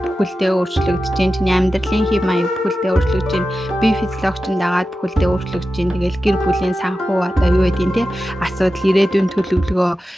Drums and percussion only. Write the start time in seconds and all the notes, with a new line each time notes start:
0.04 tombak tek
0.40 tombak ka
0.76 tombak dum
1.13 tombak tek
1.49 tombak tek
1.86 tombak ka
2.23 tombak tek
2.59 tombak ka
2.96 tombak dum
3.33 tombak tek
3.69 tombak tek
4.06 tombak ka
4.43 tombak tek
4.80 tombak ka
5.17 tombak dum
5.53 tombak tek
5.90 tombak tek
6.27 tombak ka
6.63 tombak tek
7.00 tombak ka
7.36 tombak dum
7.74 tombak tek
8.10 tombak tek
8.47 tombak ka
8.83 tombak tek
8.92 tombak ka
9.01 tombak tek
9.11 tombak ka
9.19 tombak tek
9.29 tombak ka
9.38 tombak tek
9.47 tombak ka
9.57 tombak dum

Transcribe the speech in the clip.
бүхэлдээ өөрчлөгдөж чинь чиний амьдралын хэм маяг бүхэлдээ өөрчлөгдөж чинь бие физиологч нь дагаад бүхэлдээ өөрчлөгдөж чинь тэгэл гэр бүлийн санхүү одоо юу гэдгийг те асуудал ирээдүйн төлөвлөгөө